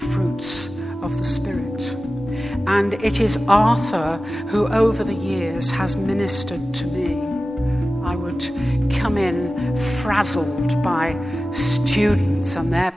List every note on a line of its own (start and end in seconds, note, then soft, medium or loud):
0.02 0.22 B1 medium
0.02 0.22 D4 medium
0.27 0.67 B3 medium
0.53 0.92 F#2 medium
0.78 0.98 E4 medium
1.03 1.42 B1 medium
1.03 1.23 D4 medium
1.28 1.48 C#4 medium
1.54 1.92 F#2 medium
1.54 1.73 B3 medium
1.78 1.98 C#4 medium
2.04 2.43 B1 medium
2.04 2.23 B3 medium
2.28 2.48 D4 medium
2.54 2.92 F#2 medium
2.54 2.93 B3 medium
3.04 3.43 B1 medium
3.04 3.24 C#4 medium
3.29 3.49 D4 medium
3.54 3.74 B1 medium
3.54 3.74 D4 medium
3.80 4.19 B3 medium
4.04 4.43 F#2 medium
4.30 4.49 E4 medium
4.54 4.93 B1 medium
4.54 4.74 D4 medium
4.80 5.00 C#4 medium
5.05 5.44 F#2 medium
5.05 5.25 B3 medium
5.30 5.50 C#4 medium
5.55 5.94 B1 medium
5.55 5.75 B3 medium
5.81 6.00 D4 medium
6.05 6.44 F#2 medium
6.05 6.45 B3 medium
6.56 6.95 B1 medium
6.56 6.76 C#4 medium
6.81 7.01 D4 medium
7.06 7.26 E2 medium
7.06 7.26 D4 medium
7.31 7.71 B3 medium
7.57 7.95 B1 medium
7.82 8.01 E4 medium
8.06 8.45 E2 medium
8.06 8.26 D4 medium
8.32 8.51 C#4 medium
8.57 8.96 B1 medium
8.57 8.77 B3 medium
8.82 9.02 C#4 medium
9.07 9.46 E2 medium
9.07 9.27 B3 medium
9.32 9.52 D4 medium
9.58 9.96 B1 medium
9.58 9.97 B3 medium
10.08 10.47 F#2 medium
10.08 10.28 C#4 medium
10.34 10.53 D4 medium
10.58 10.77 B1 medium
10.58 10.78 D4 medium
10.83 11.23 B3 medium
11.08 11.46 F#2 medium
11.33 11.53 E4 medium
11.57 11.96 B1 medium
11.57 11.78 D4 medium
11.84 12.03 C#4 medium
12.08 12.47 F#2 loud
12.08 12.28 B3 medium
12.34 12.54 C#4 medium
12.58 12.84 B1 medium
12.58 12.78 B3 medium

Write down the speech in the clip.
fruits of the Spirit. And it is Arthur who, over the years, has ministered to me. I would come in frazzled by students and their